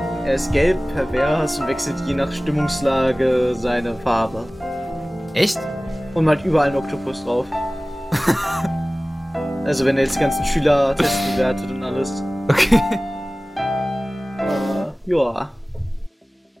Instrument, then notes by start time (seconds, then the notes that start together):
grand piano
Already playing: A#1 A#4 F5 A#5
0.15 D4
0.37 C4
0.57 D4
0.76 A3
0.98 F4
1.17 D4 F5 C6 F6
1.41 F4
1.61 D4 E5 A#5 E6
1.87 F3
2.12 A3
2.37 F4
2.59 F1 F5 C6 F6
2.87 C4
3.10 A#3
3.36 C4
3.63 A3
3.88 G4
4.13 C4
4.37 G4
4.60 C4 C5 F5
4.87 E3
5.11 A3
5.36 G4
5.56 C2 C5 E5
6.56 G3 C4 D4 G4
7.52 E5 A5
8.43 E2 E5 G5
9.34 G3 B3 D4 G4 B4 E5
10.16 E5 G5
11.02 G2 D5 F5
11.87 G3 C4 D4 A4
12.72 F5 A5
13.56 C2 E5 G5
14.39 G3 D4 E4 A4 C5 E5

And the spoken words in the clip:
er ist gelb, pervers und wechselt je nach Stimmungslage seine Farbe. Echt? Und malt überall einen Oktopus drauf. Also wenn er jetzt die ganzen Schülertests bewertet und alles. Okay. Äh, ja.